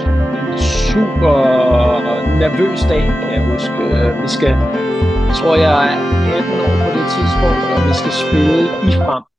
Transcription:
0.00 4.70 D3 medium
0.00 4.70 F3 medium
0.00 9.10 A3 medium
0.00 0.06 C4 medium
0.00 4.70 C4 medium
0.00 0.30 F4 medium
0.00 0.47 F4 medium
0.00 0.74 A4 medium
0.00 1.02 C5 medium
0.00 0.19 D5 medium
0.06 0.23 D2 medium
0.06 0.19 C4 medium
0.19 0.28 D5 medium
0.33 0.46 C4 medium
0.33 4.70 E5 medium
0.47 0.60 F4 medium
0.61 0.69 D2 medium
0.61 0.69 C4 medium
0.74 0.92 D1 medium
0.74 0.88 A4 medium
0.88 0.96 C4 medium
1.02 1.15 C5 medium
1.16 1.33 D2 medium
1.16 1.29 C4 medium
1.30 1.38 D5 medium
1.43 1.57 C4 medium
1.57 1.70 F4 medium
1.71 1.88 D2 medium
1.71 1.79 C4 medium
1.85 1.98 A4 medium
1.98 2.06 C4 medium
2.12 2.25 C5 medium
2.26 2.43 D2 loud
2.26 2.39 C4 medium
2.40 2.48 D5 medium
2.53 2.67 C4 medium
2.67 2.81 F4 medium
2.81 2.90 D2 medium
2.81 2.89 C4 medium
2.95 3.12 D1 medium
2.95 3.08 A4 medium
3.09 3.17 C4 medium
3.22 3.36 C5 medium
3.36 3.53 D2 medium
3.36 3.49 C4 medium
3.50 3.58 D5 medium
3.63 3.77 C4 medium
3.78 3.91 F4 medium
3.91 4.08 D2 medium
3.91 4.05 D4 medium
4.05 4.18 F4 medium
4.19 4.31 C4 medium
4.33 4.40 C4 medium
4.46 4.63 C2 medium
4.46 4.60 C4 medium
4.60 4.68 D5 medium
4.74 9.10 C3 medium
4.74 9.10 F3 medium
4.74 9.13 G3 medium
4.74 4.87 C4 medium
4.74 9.10 F4 medium
4.74 5.31 A4 medium
4.88 5.01 G4 medium
5.01 5.10 F2 loud
5.01 5.09 C4 medium
5.15 5.32 F1 medium
5.15 5.29 A4 medium
5.29 5.37 C4 medium
5.29 5.86 G4 medium
5.43 5.56 C5 medium
5.56 5.73 F2 medium
5.56 5.70 C4 medium
5.70 5.78 F5 medium
5.84 5.97 C4 medium
5.84 6.41 F4 medium
5.98 6.11 G4 medium
6.12 6.29 F2 medium
6.12 6.20 C4 medium
6.25 6.39 A4 medium
6.39 6.47 C4 medium
6.39 6.96 A4 medium
6.53 6.66 C5 medium
6.67 6.84 F2 loud
6.67 6.80 C4 medium
6.81 6.88 F5 medium
6.94 7.07 C4 medium
6.94 7.78 G4 loud
7.08 7.21 G4 medium
7.22 7.30 F2 medium
7.22 7.30 C4 medium
7.35 7.52 F1 medium
7.35 7.49 A4 medium
7.49 7.57 C4 medium
7.63 7.76 C5 medium
7.77 7.94 F2 medium
7.77 7.90 C4 medium
7.77 7.99 B4 loud
7.91 7.99 F5 medium
7.97 8.06 D5 medium
8.04 8.18 C4 medium
8.04 8.87 C5 medium
8.18 8.31 G4 medium
8.32 8.49 F2 medium
8.32 8.40 C4 medium
8.46 8.59 A4 medium
8.60 8.67 C4 medium
8.73 8.86 C5 medium
8.87 9.04 F2 loud
8.87 9.00 C4 medium
9.01 9.09 F5 medium

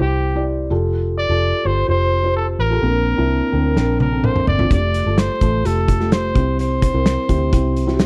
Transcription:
0.00 0.72 C2 medium
0.00 0.73 C3 soft
0.00 0.35 E4 medium
0.00 0.36 G4 medium
0.00 0.45 G4 medium
0.00 0.73 C5 medium
0.35 0.69 E4 medium
0.35 0.69 G4 medium
0.35 0.70 D5 medium
0.70 1.26 F1 medium
0.70 1.18 F4 medium
0.70 1.18 G4 medium
0.70 1.18 A4 medium
1.18 1.67 D5 medium
1.29 1.51 F1 medium
1.29 1.55 F4 medium
1.29 1.55 G4 medium
1.29 1.55 A4 medium
1.64 1.87 G1 medium
1.64 1.82 F4 medium
1.64 1.82 G4 medium
1.64 1.82 C5 medium
1.64 1.89 C5 medium
1.88 2.56 F1 medium
1.88 2.13 F4 medium
1.88 2.14 G4 medium
1.88 2.14 C5 medium
1.88 2.33 C5 medium
2.23 2.57 F4 medium
2.23 2.57 G4 medium
2.23 2.58 C5 medium
2.36 2.47 A4 medium
2.59 2.81 A1 medium
2.59 3.97 A#4 medium
2.70 2.79 F4 medium
2.70 2.79 G4 medium
2.70 2.79 A4 medium
2.82 3.15 A#1 medium
2.82 3.49 A#2 medium
2.82 3.07 C4 medium
2.82 3.08 D4 medium
2.82 3.08 A#4 medium
3.17 3.40 C2 medium
3.17 3.43 C4 medium
3.17 3.43 D4 medium
3.17 3.43 E4 medium
3.52 3.75 D2 medium
3.52 3.69 C4 medium
3.52 3.70 D4 medium
3.52 3.70 A#4 medium
3.76 4.49 A#1 medium
3.76 4.02 C4 medium
3.76 4.02 D4 medium
3.76 4.02 A#4 medium
3.76 snare soft
4.00 4.27 A#4 medium
4.00 high tom medium
4.11 4.45 C4 medium
4.11 4.45 D4 medium
4.11 4.18 A4 medium
4.18 4.49 A#4 medium
4.24 4.47 C5 medium
4.24 mid tom medium
4.36 mid tom medium
4.47 4.69 G1 medium
4.47 4.70 D5 medium
4.47 floor tom medium
4.58 4.67 C4 medium
4.58 4.67 D4 medium
4.58 4.68 F4 medium
4.58 floor tom medium
4.70 5.04 F1 medium
4.70 4.96 A3 medium
4.70 4.96 F4 medium
4.70 4.96 G4 medium
4.70 5.20 D5 medium
4.70 kick medium
4.70 closed hi-hat medium
4.94 closed hi-hat medium
5.05 5.28 G1 medium
5.05 5.31 A3 medium
5.05 5.31 F4 medium
5.05 5.31 A4 medium
5.18 5.67 C5 medium
5.18 snare medium
5.18 closed hi-hat medium
5.41 5.63 A1 medium
5.41 5.58 A3 medium
5.41 5.58 F4 medium
5.41 5.58 A4 medium
5.41 kick medium
5.41 closed hi-hat medium
5.64 6.32 F1 medium
5.64 5.90 A3 medium
5.64 5.90 F4 medium
5.64 5.90 G4 medium
5.64 6.12 A4 medium
5.64 closed hi-hat medium
5.88 kick medium
5.88 closed hi-hat medium
6.00 6.33 A3 medium
6.00 6.34 F4 medium
6.00 6.34 G4 medium
6.00 snare soft
6.12 6.56 C5 medium
6.12 snare medium
6.12 closed hi-hat medium
6.34 6.90 C2 medium
6.34 7.02 C3 soft
6.34 6.82 C4 medium
6.34 6.82 E4 medium
6.34 6.82 G4 medium
6.34 kick medium
6.34 closed hi-hat soft
6.59 8.06 C5 medium
6.59 closed hi-hat medium
6.82 kick medium
6.82 closed hi-hat medium
6.93 7.16 C2 medium
6.93 7.19 C4 medium
6.93 7.19 E4 medium
6.93 7.19 A#4 medium
7.06 snare loud
7.06 closed hi-hat medium
7.28 7.51 D2 medium
7.28 7.46 C4 medium
7.28 7.46 E4 medium
7.28 7.46 G4 medium
7.28 kick medium
7.28 closed hi-hat medium
7.52 8.06 C2 medium
7.52 7.78 C4 medium
7.52 7.78 E4 medium
7.52 7.78 G4 medium
7.52 kick medium
7.52 closed hi-hat medium
7.77 closed hi-hat medium
7.87 8.06 C4 medium
7.87 8.06 E4 medium
7.87 7.94 F#4 medium
7.87 snare soft
7.94 8.06 G4 medium
7.99 snare medium
7.99 closed hi-hat medium

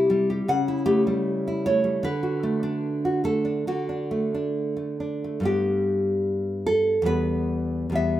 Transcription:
0.00 0.41 C3 medium
0.00 0.47 E4 soft
0.00 0.29 G4 medium
0.10 0.47 G3 soft
0.30 0.47 G4 soft
0.48 1.99 C#3 medium
0.48 0.85 F#5 medium
0.68 1.46 E4 soft
0.86 1.66 A3 medium
0.86 1.06 G4 medium
1.07 1.83 G3 medium
1.48 2.04 E4 soft
1.66 2.04 A3 soft
1.66 2.02 C#5 medium
1.84 2.03 G3 soft
2.03 3.64 D3 medium
2.03 3.21 B4 medium
2.23 3.04 F#4 soft
2.43 3.23 A3 soft
2.63 3.44 D4 soft
3.05 3.24 F#4 soft
3.24 3.67 A3 soft
3.24 3.66 A4 medium
3.45 3.67 D4 soft
3.67 5.39 D3 soft
3.67 4.52 F#4 medium
3.89 4.33 D4 soft
4.11 4.75 A3 soft
4.35 4.99 D4 soft
4.77 5.23 A3 soft
5.00 5.43 D4 soft
5.24 5.41 A3 soft
5.40 6.99 G2 soft
5.40 7.00 G3 soft
5.40 7.01 B3 soft
5.45 6.62 G4 medium
6.66 7.04 A4 medium
7.02 7.88 E2 medium
7.02 7.90 G3 soft
7.02 7.91 B3 soft
7.06 7.90 B4 medium
7.90 8.20 E2 medium
7.90 8.20 G3 soft
7.90 8.20 B3 soft
7.95 8.20 E5 medium

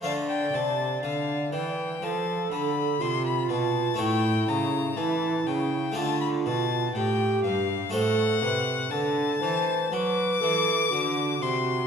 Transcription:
0.00 0.50 A3 soft
0.00 3.94 F4 soft
0.00 3.95 D5 soft
0.00 1.71 D5 medium
0.00 0.12 F5 medium
0.04 0.49 D3 soft
0.04 0.53 D3 medium
0.28 0.55 G5 medium
0.53 1.02 C3 medium
0.53 0.99 C3 soft
0.53 1.02 A5 medium
1.03 1.49 D3 soft
1.03 1.52 D3 medium
1.03 1.51 F5 medium
1.53 1.98 E3 soft
1.53 2.02 E3 medium
1.53 2.05 G5 medium
2.02 2.48 F3 soft
2.02 2.51 F3 medium
2.02 3.02 A4 medium
2.02 2.51 A5 medium
2.52 2.97 D3 soft
2.52 3.01 D3 medium
2.52 3.02 B5 medium
3.00 3.46 C3 soft
3.00 3.49 C3 medium
3.00 3.98 F4 medium
3.00 3.25 C6 medium
3.26 3.50 B5 medium
3.49 3.95 B2 soft
3.49 3.99 B2 medium
3.49 4.00 A5 medium
3.94 5.90 A3 soft
3.94 5.91 E4 soft
3.94 5.91 C#5 soft
3.98 4.44 A2 soft
3.98 4.47 A2 medium
3.98 4.95 E4 medium
3.98 4.50 G5 medium
4.48 4.94 C#3 soft
4.48 4.97 C#3 medium
4.48 4.98 A#5 medium
4.96 5.43 E3 soft
4.96 5.46 E3 medium
4.96 5.94 E4 medium
4.96 5.48 A5 medium
5.46 5.92 C#3 soft
5.46 5.96 C#3 medium
5.46 5.97 G5 medium
5.92 6.42 A3 soft
5.92 7.88 F4 soft
5.92 6.93 F4 medium
5.92 7.89 D5 soft
5.92 6.20 A5 medium
5.97 6.48 D3 medium
5.97 6.42 D3 soft
6.21 6.29 B5 medium
6.46 6.91 B2 medium
6.46 6.95 B2 medium
6.46 6.94 A5 medium
6.95 7.40 A2 soft
6.95 7.43 A2 medium
6.95 7.67 G4 medium
6.95 7.43 G5 medium
7.43 7.93 G2 medium
7.43 7.90 G2 soft
7.43 7.92 F5 medium
7.89 8.44 A2 medium
7.89 11.85 A3 soft
7.89 11.85 F#4 soft
7.89 11.86 C5 soft
7.89 8.92 F#5 loud
7.94 8.39 A2 soft
7.94 8.42 A4 medium
8.42 8.92 C3 medium
8.42 8.88 C3 soft
8.42 8.94 B4 medium
8.90 9.38 D3 soft
8.90 9.42 D3 medium
8.90 9.43 A4 medium
8.90 9.94 A5 medium
9.41 9.92 E3 medium
9.41 9.89 E3 soft
9.41 9.91 C5 medium
9.92 10.38 F#3 soft
9.92 10.42 F#3 medium
9.92 10.42 B4 medium
9.92 11.43 D6 loud
10.41 10.88 E3 soft
10.41 10.91 E3 medium
10.41 10.92 A4 medium
10.91 11.41 D3 medium
10.91 11.38 D3 soft
10.91 11.87 F#4 medium
11.42 11.87 C3 medium
11.42 11.87 C3 soft
11.42 11.87 C6 medium

